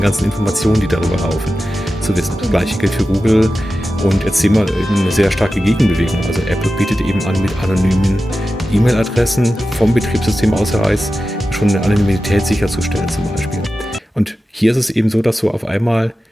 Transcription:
Already playing: analog synth pad F3 A#3 G4 A4, nylon-string guitar A#3 D4 F4 A4, synth texture D6
0.06 high conga, cabasa
0.17 fretless electric bass G1, nylon-string guitar A#3 D4 F4 A4, kick, closed hi-hat, cabasa
0.35 cabasa
0.47 high conga, low conga, cabasa
0.60 fretless electric bass D2, nylon-string guitar A#3 D4 F4 G4, closed hi-hat, cabasa
0.75 kick, closed hi-hat, mid tom, cabasa
0.90 closed hi-hat, high conga, cabasa
1.01 fretless electric bass G1, nylon-string guitar A#3 D4 F4 A4, snare, low conga, cabasa
1.18 closed hi-hat, cabasa
1.31 kick, closed hi-hat, high conga, cabasa
1.46 fretless electric bass G1, closed hi-hat, cabasa
1.57 nylon-string guitar A#3 D4 F4 A4, low conga, cabasa
1.74 closed hi-hat, high conga, cabasa
1.87 fretless electric bass G1, kick, snare, closed hi-hat, cabasa
2.00 nylon-string guitar A#3 D4 F4 A4, cabasa
2.15 fretless electric bass G1, cabasa
2.30 high conga, cabasa
2.41 fretless electric bass E1, analog synth pad D3 G#3 B3 E4, nylon-string guitar B3 D4 E4 G#4, kick, closed hi-hat, cabasa
2.59 cabasa
2.71 high conga, low conga, cabasa
2.84 fretless electric bass B1, nylon-string guitar B3 D4 E4, closed hi-hat, cabasa
2.88 nylon-string guitar G#4
2.99 kick, closed hi-hat, mid tom, cabasa
3.14 closed hi-hat, high conga, cabasa
3.26 fretless electric bass E1, nylon-string guitar B3 D4 E4 G#4, low conga, cabasa
3.42 closed hi-hat, cabasa
3.55 kick, closed hi-hat, high conga, cabasa
3.70 fretless electric bass E1, closed hi-hat, mid tom, cabasa
3.83 low conga, cabasa
3.97 nylon-string guitar B3 D4 E4 G#4, closed hi-hat, high conga, cabasa
4.10 fretless electric bass E1, nylon-string guitar B3 D4 E4 G#4, kick, snare, closed hi-hat, cabasa
4.27 cabasa
4.39 fretless electric bass E2, cabasa
4.54 closed hi-hat, high conga, cabasa
4.66 fretless electric bass A1, analog synth pad C3 A3 G4, nylon-string guitar A3 C4 E4 G4, pedal steel guitar C5, kick, closed hi-hat, crash, cabasa
4.83 cabasa
4.96 cabasa
5.09 fretless electric bass E1, nylon-string guitar A3 C4 E4 G4, closed hi-hat, cabasa
5.23 kick, snare, closed hi-hat, mid tom, cabasa
5.39 closed hi-hat, cabasa
5.49 fretless electric bass A1, nylon-string guitar B3 C4 E4 G4, pedal steel guitar E5, cabasa
5.67 closed hi-hat, cabasa
5.80 pedal steel guitar D5, kick, closed hi-hat, cabasa
5.94 fretless electric bass A1, closed hi-hat, cabasa
6.06 nylon-string guitar B3 C4 E4 G4, cabasa
6.22 closed hi-hat, cabasa
6.36 fretless electric bass G1, kick, snare, closed hi-hat, cabasa
6.48 nylon-string guitar B3 C4 E4 G4, cabasa
6.64 fretless electric bass A1, pedal steel guitar C5, cabasa
6.79 cabasa
6.90 fretless electric bass A1, nylon-string guitar A3 C4 E4 G4, analog synth pad A4, kick, closed hi-hat, cabasa
7.07 cabasa
7.20 cabasa
7.33 fretless electric bass E1, nylon-string guitar A3 C4 E4 G4, closed hi-hat, cabasa
7.48 kick, snare, closed hi-hat, mid tom, cabasa
7.63 closed hi-hat, cabasa
7.74 fretless electric bass A1, nylon-string guitar A3 C4 E4 G4, cabasa
7.91 closed hi-hat, cabasa
8.04 kick, closed hi-hat, cabasa
8.19 fretless electric bass A1, closed hi-hat, cabasa
8.29 nylon-string guitar B3 C4 E4 G4, cabasa
8.47 closed hi-hat, cabasa
8.60 fretless electric bass G1, kick, snare, closed hi-hat, cabasa
8.73 nylon-string guitar B3 C4 E4 G4, cabasa
8.88 fretless electric bass A1, cabasa
9.04 cabasa
9.14 fretless electric bass E1, analog synth pad E3 G3 D4 F#5, nylon-string guitar B3 D4 F#4, kick, closed hi-hat, cabasa
9.18 nylon-string guitar G4
9.32 cabasa
9.45 cabasa
9.57 fretless electric bass B1, nylon-string guitar B3 D4 F#4 G4, closed hi-hat, cabasa
9.72 kick, snare, closed hi-hat, mid tom, cabasa
9.87 closed hi-hat, cabasa
9.98 fretless electric bass E1, nylon-string guitar B3 D4 F#4 G4, cabasa
10.15 closed hi-hat, cabasa
10.28 kick, closed hi-hat, cabasa
10.43 fretless electric bass E1, closed hi-hat, cabasa
10.54 nylon-string guitar B3 D4 F#4 G4, cabasa
10.71 closed hi-hat, cabasa
10.84 fretless electric bass D2, kick, snare, closed hi-hat, cabasa
10.97 nylon-string guitar B3 D4 G4, cabasa
11.12 fretless electric bass E1, cabasa
11.28 cabasa
11.38 fretless electric bass E1, nylon-string guitar B3 D4 G4, kick, closed hi-hat, cabasa
11.55 snare, cabasa
11.69 cabasa
11.81 fretless electric bass B1, nylon-string guitar B3 D4 G4, closed hi-hat, cabasa
11.96 kick, snare, closed hi-hat, mid tom, cabasa
12.11 closed hi-hat, cabasa
12.23 fretless electric bass E1, nylon-string guitar B3 D4 G4, cabasa
12.39 closed hi-hat, cabasa
12.52 kick, closed hi-hat, cabasa
12.67 fretless electric bass E1, closed hi-hat, cabasa
12.81 cabasa
12.93 nylon-string guitar B3 D4 G4, closed hi-hat, cabasa
13.07 fretless electric bass E2, nylon-string guitar B3 D4 G4, kick, snare, closed hi-hat, cabasa
13.24 cabasa
13.36 fretless electric bass D2, cabasa
13.52 cabasa
13.63 fretless electric bass A1, analog synth pad C3 A3 G4 B4, nylon-string guitar B3 C4 G4, pedal steel guitar D5, kick, closed hi-hat, cabasa
13.79 high bongo, cabasa
13.92 pedal steel guitar E5, low conga, cabasa

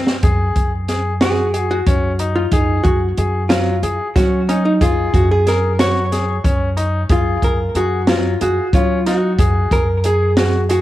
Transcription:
Already playing: grand piano C4
0.07 snare
0.23 upright bass F#2, grand piano G#4, kick, closed hi-hat
0.56 upright bass F#2, kick, closed hi-hat
0.88 grand piano G#4, snare, closed hi-hat
1.21 grand piano F#4, hollow-body jazz guitar G#4, snare, closed hi-hat
1.54 grand piano G#4, closed hi-hat
1.71 hollow-body jazz guitar F#4
1.87 upright bass F#2, grand piano C#4, kick, closed hi-hat
2.19 grand piano D#4, closed hi-hat
2.36 hollow-body jazz guitar F4
2.51 upright bass F#2, hollow-body jazz guitar D#4, grand piano G#4, kick, closed hi-hat
2.84 upright bass F#2, hollow-body jazz guitar F#4, kick, closed hi-hat
3.17 upright bass F#2, grand piano G#4, closed hi-hat
3.49 grand piano F#3, hollow-body jazz guitar F4, snare, closed hi-hat
3.83 upright bass F#2, grand piano G#4, closed hi-hat
4.16 upright bass F#3, grand piano C#4, hollow-body jazz guitar F#4, kick, snare, closed hi-hat
4.49 hollow-body jazz guitar C#4, grand piano D#4, closed hi-hat
4.65 hollow-body jazz guitar D#4
4.81 upright bass F#2, hollow-body jazz guitar F4, grand piano G#4, kick, closed hi-hat
5.13 upright bass F#2, hollow-body jazz guitar F#4, kick, closed hi-hat
5.31 hollow-body jazz guitar G#4
5.47 grand piano G#4, hollow-body jazz guitar A#4, snare, closed hi-hat
5.79 grand piano F#4, hollow-body jazz guitar C#5, snare, closed hi-hat
6.12 grand piano G#4, snare, closed hi-hat
6.44 upright bass F#2, grand piano C#4, kick, closed hi-hat
6.77 grand piano D#4, closed hi-hat
7.09 upright bass F#2, hollow-body jazz guitar F4, grand piano G#4, kick, closed hi-hat
7.42 upright bass F#2, hollow-body jazz guitar A#4, kick, closed hi-hat
7.75 upright bass F#2, hollow-body jazz guitar F#4, grand piano G#4, closed hi-hat
8.07 grand piano F#3, hollow-body jazz guitar F4, snare, closed hi-hat
8.41 upright bass F#2, hollow-body jazz guitar F#4, grand piano G#4, closed hi-hat
8.73 upright bass F#3, grand piano C#4, hollow-body jazz guitar F4, kick, closed hi-hat
9.06 grand piano D#4, hollow-body jazz guitar F#4, snare, closed hi-hat
9.38 upright bass F#2, grand piano G#4, kick, closed hi-hat
9.71 upright bass F#2, hollow-body jazz guitar A#4, kick, closed hi-hat
10.04 grand piano G#4, hollow-body jazz guitar G#4, closed hi-hat
10.37 grand piano F#4, snare, closed hi-hat
10.69 hollow-body jazz guitar F#4, grand piano G#4, closed hi-hat

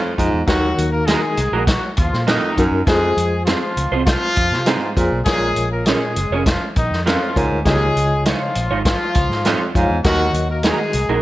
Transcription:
Already playing: baritone saxophone F2, horn section F3 F4
0.18 fingered electric bass F2, baritone saxophone G#2, reed electric piano D#4 F4 D#5, kick, closed hi-hat
0.33 fingered electric bass E2
0.46 baritone saxophone D#2, fingered electric bass D#2, reed electric piano D#3 D#4 F#4 A#4, horn section F#3 F#4, kick, snare, closed hi-hat
0.78 fingered electric bass D#2, closed hi-hat
0.91 horn section A#3 A#4
1.06 horn section G#3 G#4, clean electric guitar A#3 D#4 F#4 A#4, snare, closed hi-hat
1.37 fingered electric bass C2, closed hi-hat
1.52 fingered electric bass A#1, clean electric guitar A#3 D#4 F#4 A#4
1.66 horn section F#3 F#4, kick, snare, closed hi-hat
1.97 fingered electric bass D#2, horn section F3 F4, kick, closed hi-hat
2.13 fingered electric bass A#2, snare
2.27 baritone saxophone F2, horn section D#3 D#4, clean electric guitar A#3 D#4 F#4 A#4, snare, closed hi-hat
2.57 fingered electric bass F#2, baritone saxophone F#2, reed electric piano D#4 F#4 A#4, kick, closed hi-hat
2.71 fingered electric bass F#2
2.86 fingered electric bass F2, baritone saxophone F2, horn section G#3 G#4, reed electric piano F4 G#4 C5, kick, snare, closed hi-hat
3.17 fingered electric bass F2, closed hi-hat
3.45 horn section F3 F4, clean electric guitar C4 F4 G#4, snare, closed hi-hat
3.49 clean electric guitar C5
3.77 fingered electric bass C#2, closed hi-hat
3.92 fingered electric bass C2, clean electric guitar C4 F4 G#4 C5
4.04 horn section F3 F4, kick, snare, closed hi-hat
4.36 fingered electric bass F2, kick, closed hi-hat
4.51 fingered electric bass C3, snare
4.66 baritone saxophone G#2, clean electric guitar C4 F4 G#4 C5, snare, closed hi-hat
4.96 fingered electric bass F2, baritone saxophone A#2, reed electric piano F4 G#4 C5, kick, closed hi-hat
5.12 fingered electric bass B1
5.25 fingered electric bass A#1, baritone saxophone A#2, reed electric piano A#2 F4 A#4 C#5, horn section G#3 G#4, kick, snare, closed hi-hat
5.56 fingered electric bass A#1, closed hi-hat
5.71 horn section A#3 A#4
5.86 horn section G#3 G#4, clean electric guitar C#4 F4 A#4 C#5, snare, closed hi-hat
6.16 fingered electric bass F#1, closed hi-hat
6.30 fingered electric bass F1, clean electric guitar C#4 F4 A#4 C#5
6.46 horn section F3 F4, kick, snare, closed hi-hat
6.76 fingered electric bass A#1, horn section D#3 D#4, kick, closed hi-hat
6.91 fingered electric bass F2, snare
7.05 baritone saxophone F2, horn section F3 F4, clean electric guitar C#4 F4 A#4 C#5, snare, closed hi-hat
7.36 fingered electric bass C#2, baritone saxophone G#2, reed electric piano F4 A#4 C#5, kick, closed hi-hat
7.51 fingered electric bass D2
7.65 fingered electric bass C#2, baritone saxophone D#2, reed electric piano C#3 F4 C#5 D#5, horn section G#3 G#4, kick, snare, closed hi-hat
7.96 fingered electric bass C#2, closed hi-hat
8.25 horn section F3 F4, clean electric guitar G#3 D#4 F4 C#5, snare, closed hi-hat
8.55 fingered electric bass A#1, closed hi-hat
8.70 fingered electric bass G#1, clean electric guitar G#3 D#4 F4 C#5
8.85 horn section F3 F4, kick, snare, closed hi-hat
9.15 fingered electric bass C#2, kick, closed hi-hat
9.30 fingered electric bass G#2, snare
9.45 baritone saxophone F2, clean electric guitar G#3 D#4 F4 C#5, snare, closed hi-hat
9.75 fingered electric bass F2, baritone saxophone G#2, reed electric piano F4 C#5 F5, kick, closed hi-hat
9.90 fingered electric bass E2
10.04 fingered electric bass D#2, baritone saxophone D#2, reed electric piano D#3 F#4 A#4 D#5, horn section F#3 F#4, kick, snare, closed hi-hat
10.33 fingered electric bass D#2, closed hi-hat
10.51 horn section A#3 A#4
10.63 horn section G#3 G#4, clean electric guitar A#3 D#4 F#4 A#4, snare, closed hi-hat
10.93 fingered electric bass C2, closed hi-hat
11.09 fingered electric bass A#1, clean electric guitar A#3 D#4 F#4 A#4

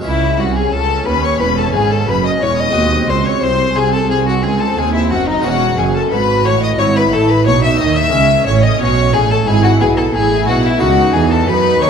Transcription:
0.00 harpsichord G#3 C#4 G#4
0.04 harpsichord C#2, double bass section C#2, cello section C#2, viola section C#4, violin section E4 E5, violin E4
0.38 harpsichord C2, double bass section C2, cello section C2, violin section F#4 F#5, violin F#4
0.56 violin section G#4 G#5, violin G#4
0.72 double bass section C#2, harpsichord C#2, cello section C#2, violin A4, violin section A4 A5
1.06 harpsichord D#2, cello section D#2, double bass section D#2, violin B4, violin section B4 B5
1.23 violin section C#5 C#6, violin C#5
1.40 double bass section E1, harpsichord E2, cello section E2, violin B4, violin section B4 B5
1.57 violin A4, violin section A4 A5
1.73 double bass section G#1, harpsichord G#2, cello section G#2, violin section G#4 G#5, violin G#4
1.90 violin section A4 A5, violin A4
2.06 double bass section F#1, harpsichord F#2, cello section F#2, violin section B4 B5, violin B4
2.23 violin section D#5 D#6, violin D#5
2.40 double bass section E1, harpsichord E2, cello section E2, violin section C#5 C#6, violin C#5
2.57 violin section D#5 D#6, violin D#5
2.70 double bass section D#2, harpsichord G#3 C4 F#4
2.75 harpsichord D#2, cello section D#2, viola section C4
3.08 double bass section C#2, harpsichord C#2, cello section C#2, violin section C5 C6, violin C5
3.26 violin section C#5 C#6, violin C#5
3.41 double bass section C2, harpsichord C2, cello section C2, violin section C5 C6, violin C5
3.75 double bass section C2, harpsichord C2, cello section C2, violin section G#4 G#5, violin G#4
3.92 violin section A4 A5, violin A4
4.09 double bass section C2, harpsichord C2, cello section C2, viola section C4, violin section G#4 G#5, violin G#4
4.26 violin section F#4 F#5, violin F#4
4.42 double bass section C#2, harpsichord C#2, cello section C#2, violin G#4, violin section G#4 G#5
4.60 violin A4, violin section A4 A5
4.76 double bass section D#2, harpsichord D#2, cello section D#2, violin section G#4 G#5, violin G#4
4.94 violin section E4 E5, violin E4
5.10 double bass section F#1, harpsichord F#2, cello section F#2, violin section F#4 F#5, violin F#4
5.27 violin D#4, violin section D#4 D#5
5.40 double bass section E1, harpsichord G#3 C#4 G#4, viola section C#4, violin section F#4
5.44 harpsichord E2, cello section E2, violin F#4, violin section F#5
5.77 double bass section F#1, harpsichord F#2, cello section F#2, violin G#4, violin section G#4 G#5
5.94 violin A4, violin section A4 A5
6.11 double bass section G#1, harpsichord G#2, cello section G#2, viola section F#4, violin B4, violin section B4 B5
6.45 double bass section A1, harpsichord A2, cello section A2, violin C#5, violin section C#5 C#6
6.63 violin D#5, violin section D#5 D#6
6.79 double bass section G#1, harpsichord G#2, cello section G#2, viola section E4, violin C#5, violin section C#5 C#6
6.97 violin B4, violin section B4 B5
7.11 double bass section A1, harpsichord A2, cello section A2, violin A4, violin section A4 A5
7.30 violin B4, violin section B4 B5
7.46 double bass section B1, harpsichord B2, cello section B2, viola section D#4, violin C#5, violin section C#5 C#6
7.63 violin section E5 E6, violin E5
7.79 double bass section D#2, harpsichord D#3, cello section D#3, violin section D#5 D#6, violin D#5
7.96 violin E5, violin section E5 E6
8.09 harpsichord G#3 C#4 G#4, viola section C#4
8.13 double bass section C#2, cello section C#3, harpsichord C#3
8.46 double bass section A1, cello section A2, harpsichord A2, violin section C#5 C#6, violin C#5
8.63 violin section D#5 D#6, violin D#5
8.79 double bass section B1, cello section B2, harpsichord B2, violin section C#5 C#6, violin C#5
9.13 double bass section A1, cello section A2, harpsichord A2, violin G#4, violin section G#4 G#5
9.31 violin section A4 A5, violin A4
9.47 double bass section G#1, cello section G#2, harpsichord G#2, viola section E4, violin section G#4 G#5, violin G#4
9.63 violin section F#4 F#5, violin F#4
9.80 double bass section B1, cello section B2, harpsichord B2, violin section G#4 G#5, violin G#4
9.97 violin A4, violin section A4 A5
10.13 double bass section A1, cello section A2, harpsichord A2, viola section E4, violin G#4, violin section G#4 G#5
10.47 double bass section B1, cello section B2, harpsichord B2, violin F#4, violin section F#4 F#5
10.64 violin E4, violin section E4 E5
10.77 double bass section C#2, cello section C#3, harpsichord A3 D#4 F#4, viola section D#4, violin F#4, violin section F#4
10.81 harpsichord C#3, violin section F#5
11.14 double bass section E2, cello section E3, harpsichord E3, violin G#4, violin section G#4 G#5
11.30 violin section A4 A5, violin A4
11.47 double bass section F#2, cello section F#3, harpsichord F#3, viola section D#4, violin section B4 B5, violin B4
11.81 double bass section D#2, cello section D#3, harpsichord D#3, violin section C#5 C#6, violin C#5

